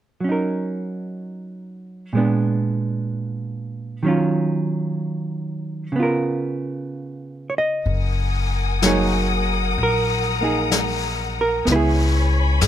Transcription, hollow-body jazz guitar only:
0.20 F#3 C#4
0.29 D#4 A#4
2.13 A#2 G#3 B3
2.17 D4
4.03 D#3 F#3 C#4
4.08 F4
5.92 C#3 B3
6.00 F4 A#4
7.50 C#5
7.58 D#5
8.82 F#3 A#3 D#4 C#5
8.87 G#4
9.83 A#4
10.41 A#3 D#4 G#4
11.41 A#4
11.65 B3
11.71 E4 B4
11.76 G#4

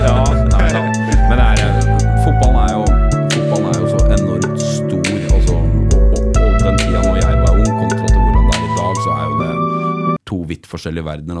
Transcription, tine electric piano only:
Already playing: A2 A3 G4 B4 C#5 E5
0.07 A2 A3 G4 B4 C#5
1.55 A2 A3 G4 B4 C5
1.64 C#5
2.43 D3 A3 E4 F#4 C#5
3.11 D3 A3 E4 F#4 C#5
3.55 D3 A3 E4 F#4 C5
3.63 D5
5.90 A2 A3 G4 B4 C#5
6.59 A2 A3 G4 B4 E5
7.02 A2 A3 G4 B4 E5
9.38 E3 B3 F#4 G4 D5
10.07 E3 B3 F#4 G4 D5

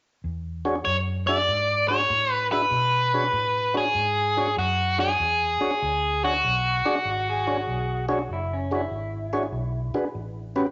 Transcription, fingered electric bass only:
0.24 E2
0.86 F#2
1.48 G#2
2.10 A2
2.71 B2
3.33 A2
3.95 G#2
4.57 F#2
5.20 E2
5.61 muted fingered electric bass stroke
5.82 D2
6.44 B1
7.05 G#1
7.67 B1
8.29 F#1
8.91 G#1
9.52 B1
10.15 A1

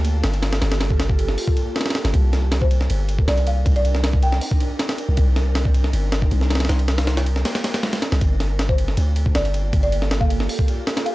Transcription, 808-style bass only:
Already playing: D2
0.24 G1
0.62 G1
2.05 G1
2.14 C2
2.90 G1
3.28 C2
3.66 C2
5.09 C2
5.18 C2
5.93 G1
6.32 C2
6.70 C2
8.12 C2
8.21 G1
8.98 D2
9.36 G1
9.73 G1

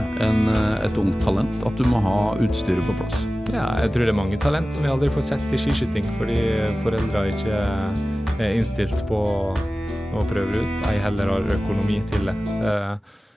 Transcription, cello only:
Already playing: B3
0.88 A3
1.85 A3
2.50 B3
3.14 A3
4.45 D3
5.09 A3
6.05 G3
7.00 G3
7.64 A3
8.29 G3
9.57 E3
10.21 B3
11.17 A3
12.13 A3

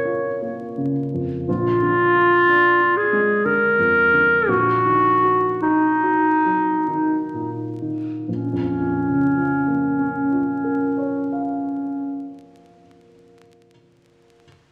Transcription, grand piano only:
Already playing: A#1 C#3 C#4 F4 A#4 C#5 F5 A#5
0.05 F4
0.42 A#3
0.78 C#3
1.14 F2
1.49 A#1
1.82 D3
2.15 F4
2.47 D4
2.80 F4
3.13 G#3
3.45 D3
3.79 F2
4.13 D3
4.48 A#1
4.85 D#3
5.23 F#4
5.63 D#4
6.03 F#4
6.45 F#3
6.88 D#3
7.34 A#2
7.82 D#3
8.28 A#1
8.53 F2
8.80 A#2
9.08 C#3
9.37 F3
9.68 A#3
9.99 C#4
10.31 F4
10.64 A#4
10.98 C#5
11.32 F5

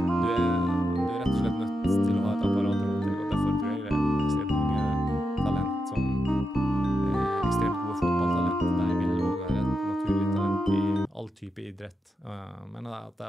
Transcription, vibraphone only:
0.08 D4
0.37 D4
0.66 A4
0.96 A#4
1.26 D#4
1.84 D4
2.14 D#4
2.43 D#4
2.72 G4
3.02 A4
3.32 D4
3.91 C4
4.19 D4
4.49 D4
4.78 A4
5.07 A#4
5.38 D4
5.96 C4
6.25 D4
6.55 C4
6.84 G4
7.14 A4
7.43 D4
8.02 C4
8.31 D4
8.60 D4
8.90 A4
9.19 A#4
9.48 D#4
10.07 D4
10.36 D#4
10.66 D#4
10.96 G4

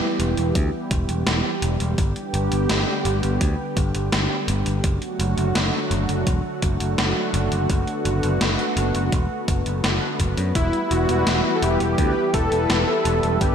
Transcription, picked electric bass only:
0.20 E1
0.37 E1
0.55 D2
0.91 E1
1.09 E1
1.27 E1
1.62 E1
1.80 E1
1.98 G1
2.34 G1
2.52 G1
3.05 G1
3.23 G1
3.41 D2
3.77 G1
3.95 G1
4.12 G1
4.48 G1
4.66 G1
4.84 F#1
5.19 F#1
5.37 F#1
5.55 F#1
5.91 F#1
6.09 F#1
6.27 E1
6.62 F#1
6.80 F#1
6.98 F#1
7.34 F#1
7.52 F#1
7.70 F#1
8.05 F#1
8.23 F#1
8.41 F#1
8.77 F#1
8.95 F#1
9.12 E1
9.48 F#1
9.66 F#1
9.84 F#1
10.20 F#1
10.37 F#2
10.55 E1
10.91 E1
11.09 E1
11.27 E1
11.62 E1
11.80 E1
11.98 D2
12.34 E1
12.52 E1
12.69 E1
13.05 E1
13.23 E1
13.41 G1

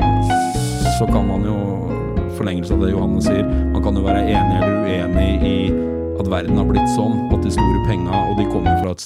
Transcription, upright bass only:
0.00 G#1
0.54 B1
0.81 B1
1.08 A#1
1.36 A#1
2.17 F2
2.71 D2
2.98 D2
3.24 C#2
3.52 C#2
4.33 G#1
5.13 C#2
5.41 E2
5.68 E2
6.48 B1
7.31 E2
7.57 A#1
7.83 A#1
8.64 F2

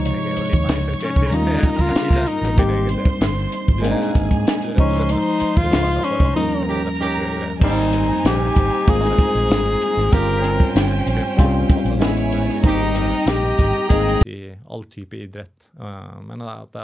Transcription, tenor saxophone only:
1.04 C#4
1.34 D#4
1.81 F4
2.27 D#4
2.59 G4
4.79 C#4
5.11 D#4
5.57 F4
6.04 C#4
6.36 D#4
7.64 D#4
8.26 G4
8.89 G#4
10.13 A#4
12.65 D#4
13.28 G4
13.89 G#4

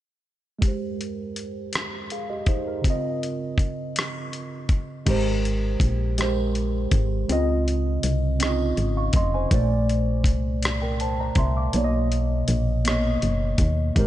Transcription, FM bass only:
5.07 G#1
5.80 A#1
6.92 G#1
7.30 C#2
8.04 C2
8.78 G#1
9.14 F1
9.51 A#1
10.25 C2
11.36 C2
11.74 B1
12.48 A#1
13.23 F#1
13.59 D#2
13.96 G#1

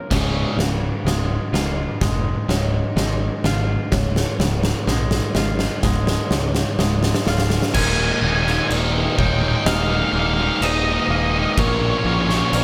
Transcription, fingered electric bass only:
0.11 C#1
0.57 C#1
1.05 C#1
1.53 C#1
2.01 F1
2.49 C#1
2.96 G#1
3.44 G#1
3.92 C#1
4.39 C#1
4.87 A#1
5.35 G#1
5.83 C#1
6.31 C#2
6.79 C#1
7.27 C#1
7.75 D#1
8.22 D#1
8.70 D#1
9.18 D#1
9.66 D#1
10.13 D#1
10.61 D#1
11.08 D#1
11.58 A#1
12.05 A#1
12.53 A#1

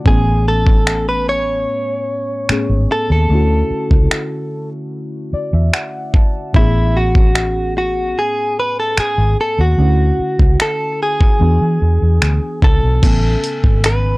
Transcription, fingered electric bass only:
0.06 A1
2.49 muted fingered electric bass stroke
2.69 G#1
3.10 D#2
3.30 D2
3.71 muted fingered electric bass stroke
3.91 C#2
5.33 muted fingered electric bass stroke
5.53 E2
6.54 A1
8.98 muted fingered electric bass stroke
9.18 G#1
9.59 D#2
9.79 D2
10.19 muted fingered electric bass stroke
10.39 C#2
11.41 E2
11.61 E3
11.82 E2
12.02 E2
12.22 D2
12.62 C#2
12.83 B1
13.03 A1
13.64 G#1

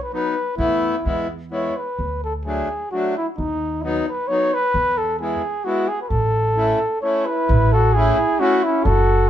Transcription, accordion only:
0.13 F#3 B3 D#4
0.58 A3 B3 E4
1.04 G#3 B3 E4
1.51 G#3 B3 E4
2.45 F#3 A3 D4
2.92 F#3 A3 D4
3.83 F#3 B3 D#4
4.30 F#3 B3 D#4
5.20 G#3 B3 E4
5.66 G#3 B3 E4
6.57 A3 C#4 E4
7.03 A3 C#4 E4
7.96 A3 C#4 E4
8.40 A3 C#4 E4

